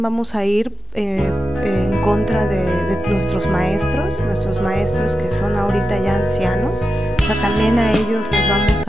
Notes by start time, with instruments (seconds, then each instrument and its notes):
1.16 fingered electric bass C#2, clean electric guitar C#3, tonewheel organ E4 G#4 B4
1.21 tonewheel organ D#5
1.56 clean electric guitar B3
1.76 fingered electric bass A#1
1.92 fingered electric bass G#1, clean electric guitar E4
2.29 fingered electric bass C#2, clean electric guitar B3
2.67 fingered electric bass E2, clean electric guitar E4
3.04 fingered electric bass B1, clean electric guitar G#4
3.42 fingered electric bass D#2, clean electric guitar E4
3.80 fingered electric bass C#2, clean electric guitar G#4
4.16 fingered electric bass G#1, clean electric guitar G#2, tonewheel organ F#4 A#4 B4
4.21 tonewheel organ D#5
4.56 clean electric guitar F#3
4.75 fingered electric bass F#1
4.93 fingered electric bass D#2, clean electric guitar B3
5.31 fingered electric bass G#1, clean electric guitar F#3
5.69 fingered electric bass B1, clean electric guitar B3
6.07 fingered electric bass F#1, clean electric guitar D#4
6.44 fingered electric bass A#1, clean electric guitar B3
6.81 fingered electric bass G#1, clean electric guitar D#4
7.17 fingered electric bass C#2, clean electric guitar C#3, tonewheel organ B3 E4 G#4, kick, crash
7.21 electric slide guitar E4, tonewheel organ D#5
7.38 clean electric guitar B3
7.56 fingered electric bass C#2, clean electric guitar E4, closed hi-hat
7.77 clean electric guitar B3
7.94 clean electric guitar G#3, snare, closed hi-hat
8.14 clean electric guitar E4
8.31 fingered electric bass C#2, clean electric guitar B3, electric slide guitar G#4, closed hi-hat
8.51 clean electric guitar E4
8.69 fingered electric bass D#2, clean electric guitar C#3, kick, closed hi-hat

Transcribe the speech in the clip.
vamos a ir eh, en contra de, de nuestros maestros, nuestros maestros que son ahorita ya ancianos, o sea, también a ellos los vamos